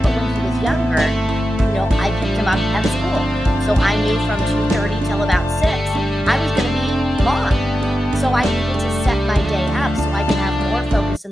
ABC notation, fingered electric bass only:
X:1
M:6/8
L:1/8
Q:3/8=64
K:Flyd
V:1 name="Fingered electric bass" clef=bass
A,,,2 A,,, G,,,2 G,,, | A,,,2 A,,, G,,,2 G,,, | A,,,2 A,,, G,,,2 F,,, | G,,,2 G,,, F,,,2 F,,, |
G,,,2 G,,, F,,,2 C,, | D,,2 D,, C,,2 G,,, |]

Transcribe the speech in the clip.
But when he was younger, you know, I picked him up at school, so I knew from 2:30 till about six, I was going to be mom so I needed to set my day up so I can have more focus in